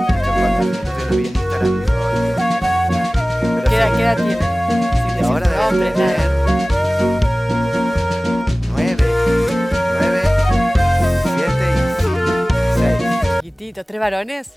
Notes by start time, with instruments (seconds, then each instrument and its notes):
Already playing: ney F#5
0.06 upright bass F#1, accordion C#5, kick
0.14 accordion C5, ney F5
0.20 accordion C#5, ney D#5, snare
0.27 ney F5
0.34 nylon-string guitar F#3 A#3 C#4 F#4, snare
0.57 nylon-string guitar F#3 A#3 C#4 F#4, accordion A#4, snare
0.65 ney C#5
0.72 snare
0.83 upright bass C#2, accordion F#4, snare
0.87 ney C#5
0.92 ney C5
0.98 snare
1.09 nylon-string guitar F#3 A#3 C#4 F#4, snare
1.23 snare
1.35 upright bass F#1, accordion F#4, ney A#4, kick, snare
1.50 snare
1.60 nylon-string guitar F#3 A#3 C#4 F#4, snare
1.87 upright bass A#1, accordion A#4, ney C#5, kick
2.00 snare
2.12 nylon-string guitar F3 A#3 C#4 F4, snare
2.36 nylon-string guitar F3 A#3 C#4 F4, accordion C#5, ney F#5, snare
2.41 ney F5
2.50 snare
2.61 upright bass F2, accordion C#5, ney F#5, snare
2.88 nylon-string guitar F3 A#3 C#4 F4, accordion C#5, snare
2.92 ney F5
3.04 snare
3.13 upright bass A#1, accordion A#4, ney F5, kick, snare
3.20 ney D#5
3.29 snare
3.41 nylon-string guitar F3 A#3 C#4 F4, snare
3.66 upright bass A#1, accordion A#4, ney C#5, kick
3.80 snare
3.92 nylon-string guitar F3 A#3 C#4 F4, snare
4.16 nylon-string guitar F3 A#3 C#4 F4, accordion C5, ney D#5, snare
4.29 snare
4.39 upright bass F2, accordion C#5, ney F5, snare
4.68 nylon-string guitar F3 A#3 C#4 F4, snare
4.81 snare
4.92 upright bass A#1, kick, snare
5.08 snare
5.19 nylon-string guitar F3 A#3 C#4 F4, snare
5.44 upright bass F#1, accordion F#4, ney C5, kick
5.50 accordion A#4, ney C#5
5.57 accordion A4, ney C5, snare
5.69 nylon-string guitar F#3 A#3 C#4 F#4, accordion A#4, ney C#5, snare
5.94 nylon-string guitar F#3 A#3 C#4 F#4, accordion C5, ney D#5, snare
6.07 snare
6.16 upright bass C#2, accordion A#4, ney C#5, snare
6.45 nylon-string guitar F#3 A#3 C#4 F#4, accordion C#5, ney F5, snare
6.58 snare
6.69 upright bass F#1, accordion A#4, ney D#5, kick, snare
6.84 snare
6.98 nylon-string guitar F#3 A#3 C#4 F#4, snare
7.22 upright bass A#1, accordion A#4, ney C#5, kick
7.49 nylon-string guitar F3 A#3 C#4 F4, snare
7.72 nylon-string guitar F3 A#3 C#4 F4, snare
7.95 upright bass F2, snare
8.10 snare
8.24 nylon-string guitar F3 A#3 C#4 F4, snare
8.47 upright bass A#1, kick, snare
8.62 snare
8.75 nylon-string guitar F3 A#3 C#4 F4, snare
8.86 snare
8.99 upright bass A#1, accordion F4, ney A#4, kick
9.25 nylon-string guitar F3 A#3 C#4 F4, snare
9.47 nylon-string guitar F3 A#3 C#4 F4, accordion A4, ney C#5, snare
9.52 ney C5
9.71 upright bass F2, accordion A#4, ney C#5, snare
9.99 nylon-string guitar F3 A#3 C#4 F4, snare
10.22 upright bass F#1, accordion A#4, ney D#5, snare
10.38 accordion D#5, snare
10.45 nylon-string guitar F3, ney F#5
10.50 nylon-string guitar A#3 C#4 F4, accordion C#5, ney F#5, snare
10.56 ney F5
10.75 upright bass F1, accordion C5, ney F5, kick
10.99 nylon-string guitar F3 A3 C4 F4, accordion C5
11.04 ney D#5
11.24 nylon-string guitar F3 A3 C4 F4, accordion A#4, snare
11.28 ney C#5
11.37 snare
11.46 upright bass C2, accordion A4, ney C5, snare
11.74 nylon-string guitar F3 A3 C4 F4, snare
11.98 upright bass F2, accordion F4, snare
12.02 accordion D#4, ney A4
12.08 ney F#4
12.13 accordion F4, ney A#4
12.19 ney A4
12.26 nylon-string guitar F3 A3 C4 F4, snare
12.49 upright bass A#1, accordion A#4, ney C#5, kick
12.75 nylon-string guitar F3 A#3 C#4 F4, accordion C5, ney D#5, snare
12.98 nylon-string guitar F3 A#3 C#4 F4, accordion C#5, snare
13.03 ney F5
13.10 snare
13.22 upright bass F2, accordion A#4, ney C#5, snare